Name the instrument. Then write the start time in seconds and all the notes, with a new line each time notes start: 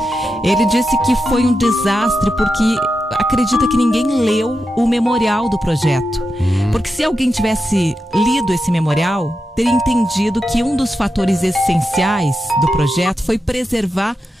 celesta
Already playing: D#4 A#4 D#5 G5 A5 A#5
0.12 G5 C6
0.49 D#5 A#5
0.88 G5 A#5
1.26 C4 C6
1.63 G4 D6
2.01 D#5 D#6
2.38 G5 F6
2.77 D#5 D#6
3.15 G5 D#6
3.53 D#4 D6
3.91 D#5
4.29 C5 C6
4.67 G5
5.06 C5 A#5
5.43 G5
5.82 F4 A5
6.21 C5
6.60 F5
6.99 C5
7.37 F5 A5
7.76 C5
8.13 A#4 A#5
8.90 D5 F5 C6
9.66 D5 F5 A#5
10.42 A#4 F5
11.18 C5 F5
11.55 G5
11.93 C5 F5 A5
12.50 A#5
12.67 G4 C6
13.06 D6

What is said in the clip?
ele disse que foi um desastre porque acredita que ninguém leu o memorial do projeto. Porque se alguém tivesse lido esse memorial, teria entendido que um dos fatores essenciais do projeto foi preservar